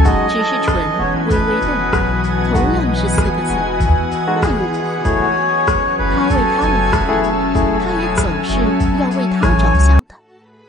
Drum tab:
SH |x-x-xxxx|x-x-xxxx|x-x-xxxx|x-x-xxxx|
SD |--r---r-|--r---r-|--r---r-|--r---r-|
BD |o-o-o-o-|o-o-o-o-|o-o-o-o-|o-o-o-o-|